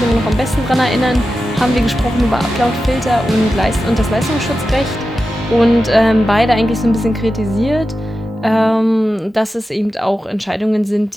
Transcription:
Already playing: overdriven electric guitar G#2 D#3 G#3 C4 D#4
0.11 picked electric bass G#1, overdriven electric guitar G#3 C4 D#4, kick, open hi-hat
0.31 picked electric bass G#1, overdriven electric guitar G#2 D#3 G#3 C4 D#4, kick, open hi-hat
0.53 picked electric bass G#1, overdriven electric guitar G#2 D#3 G#3 C4 D#4, kick, open hi-hat
0.71 picked electric bass G#1, overdriven electric guitar G#2 D#3, snare, open hi-hat
0.75 overdriven electric guitar G#3 C4 D#4
0.92 picked electric bass C2, overdriven electric guitar D#4, open hi-hat
0.97 overdriven electric guitar G#3 C4
1.15 picked electric bass C#2, overdriven electric guitar C#3 F3 G#3 C#4 F4, kick, open hi-hat
1.35 picked electric bass G#2, overdriven electric guitar C#4 F4, open hi-hat
1.40 overdriven electric guitar G#3
1.56 picked electric bass C#2, overdriven electric guitar C#3 G#3 C#4 F4, snare, open hi-hat
1.77 picked electric bass C#2, overdriven electric guitar G#3 C#4 F4, kick, open hi-hat
1.99 picked electric bass C#2, overdriven electric guitar C#3 G#3 C#4 F4, kick, open hi-hat
2.19 picked electric bass C#2, overdriven electric guitar C#3 F3 G#3 C#4, kick, open hi-hat
2.41 picked electric bass C#2, overdriven electric guitar C#3 F3 G#3 C#4 F4, snare, open hi-hat
2.63 picked electric bass E2, overdriven electric guitar G#3 C#4 F4, open hi-hat
2.84 picked electric bass F1, overdriven electric guitar F2 C3 F3 G#3 C4 F4, kick, open hi-hat
3.06 picked electric bass F1, overdriven electric guitar G#3 C4 F4, open hi-hat
3.28 picked electric bass F1, overdriven electric guitar F3 G#3 C4 F4, snare, open hi-hat
3.51 picked electric bass F1, overdriven electric guitar G#3 C4 F4, kick, open hi-hat
3.63 kick
3.74 picked electric bass F1, overdriven electric guitar F3 G#3 C4 F4, kick, open hi-hat
3.96 picked electric bass F1, overdriven electric guitar F2 C3 F3 G#3 C4, kick, open hi-hat
4.19 picked electric bass F1, overdriven electric guitar F2 C3 F3 G#3 C4 F4, snare, open hi-hat
4.43 picked electric bass F1, overdriven electric guitar G#3 C4 F4, open hi-hat
4.67 picked electric bass G#1, overdriven electric guitar G#2 D#3 G#3 C4, kick, snare
4.71 overdriven electric guitar D#4
5.16 picked electric bass G#1, overdriven electric guitar G#2 D#3 G#3 C4 D#4, kick, crash

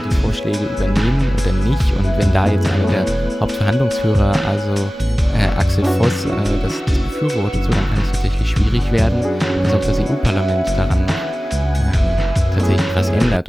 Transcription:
Already playing: reed electric piano A3 B3 E4 G#4, string machine B4 G#5 E6
0.11 detuned saw bass F#1, kick, open hi-hat, shaker
0.34 soft synth lead C#5, shaker
0.53 ride, shaker
0.77 detuned saw bass F#1, shaker
0.96 snare, ride, shaker
1.19 snare, shaker
1.38 ride, triangle, shaker
1.61 detuned saw bass A1, shaker
1.80 detuned saw bass F#1, string machine F#6, kick, ride, shaker
2.03 soft synth lead E5, shaker
2.21 detuned saw bass F#2, kick, ride, shaker
2.44 reed electric piano A3 B3 E4, shaker
2.49 reed electric piano G#4
2.65 soft synth lead C#5, snare, ride, shaker
2.84 reed electric piano A3 B3, shaker
2.89 reed electric piano E4, snare
2.93 reed electric piano B4
3.07 detuned saw bass E1, ride, shaker
3.30 soft synth lead C#5, shaker
3.49 ride, shaker
3.72 ride, shaker
3.91 ride, shaker
4.15 kick, shaker
4.33 snare, ride, shaker
4.58 shaker
4.76 ride, shaker
5.00 detuned saw bass A1, ride, triangle, shaker
5.18 detuned saw bass F#1, soft synth lead D5, string machine F#5 C#6 E6, kick, ride, shaker
5.42 snare, shaker
5.60 detuned saw bass F#2, kick, ride, shaker
5.82 reed electric piano C#4 D4 E4, soft synth lead B4, ride, triangle, shaker
5.87 reed electric piano F#4
6.03 snare, ride, shaker
6.23 reed electric piano C#4 D4
6.27 reed electric piano E4, shaker
6.32 reed electric piano F#4
6.45 detuned saw bass E1, ride, shaker
6.69 snare, shaker
6.87 detuned saw bass F#1, kick, open hi-hat, shaker
7.11 soft synth lead B4, shaker
7.29 ride, shaker
7.53 detuned saw bass F#1, shaker
7.72 snare, ride, shaker
7.96 snare, shaker
8.14 ride, triangle, shaker
8.37 detuned saw bass A1, shaker
8.55 detuned saw bass F#1, string machine B4 F#5 G#5, kick, ride, shaker
8.80 soft synth lead D5, shaker
8.98 detuned saw bass F#2, kick, ride, shaker
9.20 reed electric piano C#4 D4 F#4, shaker
9.25 reed electric piano G#4
9.40 soft synth lead C#5, snare, ride, shaker
9.60 reed electric piano C#4 D4
9.64 reed electric piano F#4, snare, shaker
9.69 reed electric piano C#5
9.82 detuned saw bass E1, ride, shaker
10.06 soft synth lead E5, shaker
10.25 ride, shaker
10.48 ride, shaker
10.67 detuned saw bass F#1, ride, shaker
10.91 kick, shaker
11.08 snare, ride, shaker
11.33 shaker
11.51 detuned saw bass C#2, ride, shaker
11.75 ride, triangle, shaker
11.93 detuned saw bass F#1, string machine B4 E6, soft synth lead E5, kick, ride, shaker
12.18 snare, shaker
12.35 detuned saw bass F#2, kick, ride, shaker
12.58 reed electric piano A3 B3 E4, soft synth lead C#5, ride, triangle, shaker
12.63 reed electric piano G#4
12.78 snare, ride, shaker
12.98 reed electric piano A3 B3
13.03 reed electric piano E4, shaker
13.07 reed electric piano G#4
13.20 detuned saw bass E1, snare, ride, shaker

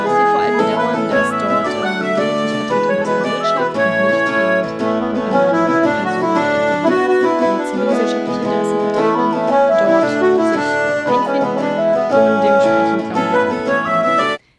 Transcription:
0.05 steel-string acoustic guitar E3 G#3 B3, accordion G#4, flute G#5
0.09 steel-string acoustic guitar E4
0.41 steel-string acoustic guitar E3 G#3 B3 E4
0.54 accordion A4, flute B5
0.59 steel-string acoustic guitar A2 E3 B3 C#4 E4, flute A5
0.77 accordion B4, flute B5
0.89 flute B5
0.93 steel-string acoustic guitar E3 B3 C#4 E4, accordion A4, flute A5
1.10 steel-string acoustic guitar A2 E3 B3 C#4 E4, accordion C#5, flute C#6
1.30 accordion E5, flute E6
1.47 steel-string acoustic guitar E3 B3 C#4 E4, accordion E5, flute E6
1.64 steel-string acoustic guitar D2 A2 D3 A3 D4 F#4, accordion D5, flute D6
1.83 accordion F#5, flute F#6
2.00 steel-string acoustic guitar D3 A3 D4 F#4, accordion E5, flute E6
2.15 steel-string acoustic guitar D2 A2 D3 A3 D4 F#4, accordion D5, flute D6
2.52 steel-string acoustic guitar D3 A3 D4 F#4
2.70 steel-string acoustic guitar E3 G#3 B3 F#4, accordion B4, flute B5
2.89 accordion C#5
3.00 accordion A4
3.05 steel-string acoustic guitar E3 G#3 B3 F#4, accordion B4, flute B5
3.21 steel-string acoustic guitar E3 G#3 B3 F#4, accordion D5, flute D6
3.40 accordion E5, flute E6
3.56 steel-string acoustic guitar E3 G#3 B3 F#4, accordion B4, flute B5
3.74 steel-string acoustic guitar A2 E3 A3 C#4 E4, accordion C#5, flute C#6
4.09 steel-string acoustic guitar E3 A3 C#4 E4
4.26 steel-string acoustic guitar A2 E3 A3 C#4 E4
4.63 steel-string acoustic guitar E3 A3 C#4 E4
4.79 steel-string acoustic guitar A2 E3 B3 C#4 E4, accordion A3
5.00 accordion B3
5.11 steel-string acoustic guitar E3, accordion G#3
5.15 accordion A3, steel-string acoustic guitar B3 C#4 E4
5.31 steel-string acoustic guitar A2 E3 B3 C#4 E4, accordion C#4
5.52 accordion E4
5.65 steel-string acoustic guitar E3 B3 C#4 E4, accordion E4
5.83 steel-string acoustic guitar A2 D3 A3 D4 F#4, accordion D4
6.05 accordion F#4
6.18 steel-string acoustic guitar D3 A3 D4 F#4, accordion E4
6.35 steel-string acoustic guitar A2 D3 A3 D4 F#4, accordion D4
6.71 steel-string acoustic guitar D3 A3 D4 F#4
6.84 steel-string acoustic guitar B3 D4, accordion E4
6.88 steel-string acoustic guitar F#4 B4, accordion F#4
7.08 accordion F#4
7.21 steel-string acoustic guitar B3 D4 F#4 B4, accordion E4
7.39 steel-string acoustic guitar B3 D4 F#4 B4, accordion E4
7.58 accordion D4
7.74 steel-string acoustic guitar B3 D4 F#4 B4, accordion C#4
7.84 accordion C#4
7.89 steel-string acoustic guitar E3 G#3 B3 E4, accordion B3
8.27 steel-string acoustic guitar E3 G#3 B3 E4, accordion B3
8.42 steel-string acoustic guitar E3 G#3 B3 E4, accordion G#3
8.79 steel-string acoustic guitar E3 G#3 B3 E4
8.96 steel-string acoustic guitar A2 E3 B3 C#4 E4, accordion A3, flute A5
9.15 accordion B3, flute B5
9.31 steel-string acoustic guitar E3 B3 C#4, flute A5
9.35 accordion A3, steel-string acoustic guitar E4
9.47 steel-string acoustic guitar A2 E3 B3 C#4 E4, accordion C#4, flute C#5
9.68 accordion E4, flute E5
9.85 steel-string acoustic guitar E3 B3 C#4 E4, accordion E4
10.01 steel-string acoustic guitar D2 A2 D3 A3 D4 F#4, accordion D4, flute D5
10.21 accordion F#4, flute F#5
10.36 steel-string acoustic guitar D3 A3 D4, accordion E4, flute E5
10.40 steel-string acoustic guitar F#4
10.52 steel-string acoustic guitar D2 A2 D3 A3 D4 F#4, flute D5
10.56 accordion D4
10.88 steel-string acoustic guitar D3 A3 D4 F#4
11.06 steel-string acoustic guitar E3 G#3 B3 F#4, accordion B3, flute B5
11.27 accordion C#4, flute C#5
11.41 steel-string acoustic guitar E3 G#3 B3 F#4, accordion B3, flute B5
11.55 steel-string acoustic guitar E3 G#3, accordion C#4, flute D5
11.60 steel-string acoustic guitar B3 F#4, accordion D4
11.77 accordion E4, flute E5
11.93 steel-string acoustic guitar E3 G#3 B3 F#4, accordion B3
12.09 steel-string acoustic guitar A2 E3 A3 C#4 E4, accordion C#4, flute C#5
12.45 steel-string acoustic guitar E3 A3 C#4 E4
12.62 steel-string acoustic guitar A2 E3 A3 C#4 E4
12.99 steel-string acoustic guitar E3 A3 C#4 E4
13.14 steel-string acoustic guitar A2 E3 B3 C#4 E4, accordion A4, flute A5
13.33 accordion B4, flute B5
13.50 steel-string acoustic guitar E3 B3 C#4 E4, accordion A4, flute A5
13.65 steel-string acoustic guitar A2 E3 B3 C#4 E4, accordion C#5, flute C#6
13.85 accordion E5, flute E6
14.02 steel-string acoustic guitar E3 B3 C#4, accordion E5, flute E6
14.07 steel-string acoustic guitar E4
14.18 steel-string acoustic guitar A2 D3 A3 D4 F#4, accordion D5, flute D6

